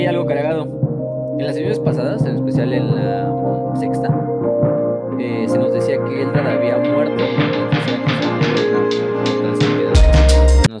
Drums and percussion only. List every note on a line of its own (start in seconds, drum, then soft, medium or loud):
0.13 closed hi-hat soft
0.29 closed hi-hat medium
0.64 closed hi-hat medium
0.83 snare soft
0.98 closed hi-hat medium
1.33 closed hi-hat medium
1.67 open hi-hat medium
1.86 snare soft
2.02 closed hi-hat medium
2.20 snare soft
2.36 closed hi-hat medium
2.55 snare soft
2.70 closed hi-hat medium
2.90 snare soft
3.05 closed hi-hat medium
3.39 closed hi-hat medium
3.74 closed hi-hat medium
4.09 snare soft
4.09 closed hi-hat medium
4.43 closed hi-hat medium
4.63 snare soft
4.77 closed hi-hat medium
5.12 closed hi-hat medium
5.46 closed hi-hat medium
5.65 closed hi-hat soft
5.81 closed hi-hat medium
6.16 closed hi-hat medium
6.35 snare soft
6.50 closed hi-hat medium
6.85 closed hi-hat medium
7.19 open hi-hat medium
7.38 snare soft
7.53 closed hi-hat medium
7.72 snare soft
7.88 closed hi-hat medium
8.07 snare soft
8.22 closed hi-hat medium
8.41 snare soft
8.57 closed hi-hat medium
8.91 closed hi-hat medium
9.26 closed hi-hat medium
9.60 snare soft
9.60 closed hi-hat medium
9.95 kick loud
9.95 closed hi-hat medium
9.95 maracas medium
10.13 snare soft
10.13 maracas soft
10.29 closed hi-hat medium
10.29 maracas loud
10.48 triangle medium
10.48 maracas soft